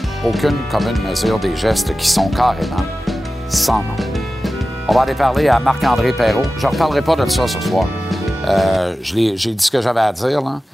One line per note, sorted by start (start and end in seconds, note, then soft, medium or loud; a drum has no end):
0.04 0.29 G1 loud
0.04 0.75 G2 medium
0.04 0.92 B3 medium
0.04 0.50 D4 medium
0.04 0.33 G4 loud
0.04 kick loud
0.04 crash medium
0.32 0.47 A1 medium
0.32 0.38 G3 medium
0.32 0.38 B3 medium
0.32 0.38 D4 medium
0.32 0.38 F#4 medium
0.32 0.49 G4 medium
0.32 0.38 A4 medium
0.32 snare loud
0.32 ride medium
0.41 0.53 G3 medium
0.41 0.53 B3 medium
0.41 0.53 D4 medium
0.41 0.53 F#4 medium
0.41 0.53 A4 medium
0.49 0.88 B1 medium
0.49 0.86 D4 medium
0.49 0.86 F#4 medium
0.49 0.87 A4 loud
0.49 kick loud
0.49 ride medium
0.78 0.84 G3 medium
0.78 0.84 B3 medium
0.78 0.84 D4 medium
0.78 0.84 F#4 medium
0.78 0.84 A4 medium
0.78 snare loud
0.78 ride medium
0.85 0.98 G3 medium
0.85 0.98 B3 medium
0.85 0.99 D4 medium
0.85 1.70 D4 medium
0.85 1.23 F#4 medium
0.85 0.99 F#4 medium
0.85 1.24 B4 loud
0.85 0.99 B4 medium
0.95 1.34 G1 loud
0.95 kick loud
0.95 ride medium
1.24 1.35 G3 medium
1.24 1.83 A3 medium
1.24 1.35 B3 medium
1.24 1.70 B3 medium
1.24 1.35 D4 medium
1.24 1.70 F#4 loud
1.24 1.35 F#4 medium
1.24 1.35 B4 medium
1.24 snare loud
1.24 ride medium
1.41 1.80 D#1 medium
1.41 ride medium
1.70 1.80 G3 medium
1.70 1.80 B3 medium
1.70 2.32 B3 medium
1.70 1.81 D4 medium
1.70 2.59 D4 medium
1.70 1.81 F#4 medium
1.70 2.16 G#4 loud
1.70 1.81 A4 medium
1.70 kick loud
1.70 snare loud
1.70 ride medium
1.86 2.12 E1 loud
1.86 2.58 E3 medium
1.86 kick medium
1.86 ride medium
2.15 2.30 G#1 medium
2.15 2.21 G#3 medium
2.15 2.21 C4 medium
2.15 2.21 D4 medium
2.15 2.21 E4 medium
2.15 2.22 B4 medium
2.15 snare loud
2.15 ride medium
2.24 2.36 G#3 medium
2.24 2.36 C4 medium
2.24 2.36 D4 medium
2.24 2.36 E4 medium
2.24 2.36 D5 medium
2.32 2.71 E1 loud
2.32 2.77 G#3 medium
2.32 2.77 B3 medium
2.32 2.75 E4 loud
2.32 kick loud
2.32 ride medium
2.61 2.67 G#3 medium
2.61 2.67 C4 medium
2.61 2.67 D4 medium
2.61 2.67 E4 medium
2.61 2.67 B4 medium
2.61 snare loud
2.61 ride medium
2.69 2.81 G#3 medium
2.69 2.82 C4 medium
2.69 2.82 D4 medium
2.69 2.82 E4 medium
2.69 2.82 D5 medium
2.78 3.03 F#1 loud
2.78 3.23 G#3 medium
2.78 3.23 B3 medium
2.78 3.05 E4 loud
2.78 kick loud
2.78 ride medium
3.07 3.21 G#1 medium
3.07 3.18 G#3 medium
3.07 3.18 C4 medium
3.07 3.18 D4 medium
3.07 3.18 E4 medium
3.07 3.23 F#4 medium
3.07 3.18 D5 medium
3.07 snare loud
3.07 ride medium
3.23 3.62 B1 medium
3.23 3.66 G#3 medium
3.23 3.67 B3 medium
3.23 3.69 E4 medium
3.23 ride medium
3.53 3.63 G#3 medium
3.53 3.63 C4 medium
3.53 3.64 D4 medium
3.53 3.64 E4 medium
3.53 3.64 B4 medium
3.53 kick loud
3.53 snare loud
3.53 ride medium
3.69 3.95 A1 loud
3.69 4.41 A2 medium
3.69 4.57 B3 medium
3.69 4.13 C4 medium
3.69 3.96 G4 loud
3.69 kick medium
3.69 ride medium
3.98 4.13 D2 medium
3.98 4.04 A3 medium
3.98 4.04 C4 medium
3.98 4.04 E4 medium
3.98 4.05 G4 medium
3.98 4.04 G4 medium
3.98 4.04 B4 medium
3.98 snare loud
3.98 ride medium
4.06 4.18 A3 medium
4.06 4.18 C4 medium
4.06 4.18 E4 medium
4.06 4.19 G4 medium
4.06 4.19 B4 medium
4.14 4.54 C2 medium
4.14 4.89 C4 medium
4.14 4.50 E4 medium
4.14 4.50 A4 loud
4.14 kick loud
4.14 ride medium
4.44 4.50 A3 medium
4.44 4.50 C4 medium
4.44 4.50 E4 medium
4.44 4.50 G4 medium
4.44 4.50 B4 medium
4.44 snare loud
4.44 ride medium
4.51 4.64 A3 medium
4.51 4.64 C4 medium
4.51 5.40 E4 medium
4.51 4.64 E4 medium
4.51 4.90 G4 medium
4.51 4.64 G4 medium
4.51 4.65 A4 medium
4.51 4.90 B4 loud
4.61 4.86 B1 loud
4.61 kick loud
4.61 ride medium
4.90 5.04 A1 medium
4.90 5.00 A3 medium
4.90 5.49 B3 medium
4.90 5.00 C4 medium
4.90 5.48 C4 medium
4.90 5.01 E4 medium
4.90 5.01 G4 medium
4.90 5.37 G4 medium
4.90 5.01 B4 medium
4.90 snare loud
4.90 ride medium
5.06 5.45 C2 loud
5.06 ride medium
5.35 5.46 A3 medium
5.35 5.46 C4 medium
5.35 5.46 E4 medium
5.35 5.46 G4 medium
5.35 5.46 B4 medium
5.35 kick loud
5.35 snare loud
5.35 ride medium
5.52 5.77 D2 loud
5.52 6.24 D3 medium
5.52 6.86 D4 loud
5.52 6.86 G4 medium
5.52 6.86 B4 loud
5.52 kick loud
5.52 ride medium
5.81 5.95 C2 loud
5.81 5.87 D4 medium
5.81 5.87 G4 medium
5.81 5.87 B4 medium
5.81 snare loud
5.81 ride medium
5.90 6.02 D4 medium
5.90 6.02 G4 medium
5.90 6.02 B4 medium
5.98 6.37 B1 medium
5.98 kick loud
5.98 ride medium
6.27 6.32 D4 medium
6.27 6.33 G4 medium
6.27 6.33 D5 medium
6.27 kick medium
6.27 snare loud
6.27 ride medium
6.35 6.43 D4 medium
6.35 6.44 G4 medium
6.35 6.44 A4 medium
6.43 6.83 D2 loud
6.43 7.15 D3 medium
6.43 kick loud
6.43 ride medium
6.72 6.83 A3 medium
6.72 6.83 D4 medium
6.72 6.83 E4 medium
6.72 6.84 F#4 medium
6.72 6.84 C5 loud
6.72 snare loud
6.72 ride medium
6.89 7.29 D#2 loud
6.89 7.20 E4 medium
6.89 snare medium
7.19 7.29 A3 medium
7.19 7.29 D4 medium
7.19 7.29 E4 medium
7.19 7.30 F#4 medium
7.19 7.37 F#4 loud
7.19 7.30 C5 medium
7.19 mid tom medium
7.27 floor tom loud
7.35 7.61 E2 loud
7.35 8.07 E3 medium
7.35 8.77 A3 medium
7.35 8.23 B3 medium
7.35 7.68 D4 medium
7.35 8.77 D4 medium
7.35 8.77 E4 medium
7.35 7.68 G4 loud
7.35 8.77 A4 medium
7.35 8.77 F#5 medium
7.35 kick loud
7.35 splash medium
7.64 7.79 A2 medium
7.64 7.70 G3 medium
7.64 7.70 D4 medium
7.64 7.70 E4 medium
7.64 7.71 F#4 medium
7.64 7.70 A4 medium
7.64 snare loud
7.64 ride medium
7.72 7.84 G3 medium
7.72 7.85 D4 medium
7.72 7.85 E4 medium
7.72 7.85 F#4 medium
7.72 7.85 B4 medium
7.81 8.21 F#2 loud
7.81 8.20 D4 medium
7.81 8.57 F#4 medium
7.81 8.20 A4 loud
7.81 kick loud
7.81 ride medium
8.11 8.16 G3 medium
8.11 8.16 D4 medium
8.11 8.16 E4 medium
8.11 8.16 F#4 medium
8.11 8.17 A4 medium
8.11 snare loud
8.11 ride medium
8.19 8.31 G3 medium
8.19 8.31 D4 medium
8.19 8.56 D4 medium
8.19 8.31 E4 medium
8.19 8.31 F#4 medium
8.19 8.77 G4 medium
8.19 8.32 A4 medium
8.19 8.58 B4 loud
8.28 8.53 D2 loud
8.28 kick loud
8.28 ride medium
8.57 8.76 E2 medium
8.57 8.67 G3 medium
8.57 8.77 A3 medium
8.57 8.67 D4 medium
8.57 8.77 D4 medium
8.57 8.67 E4 medium
8.57 8.67 F#4 medium
8.57 8.77 F#4 medium
8.57 8.68 A4 medium
8.57 snare loud
8.57 ride medium
8.74 8.77 G#1 loud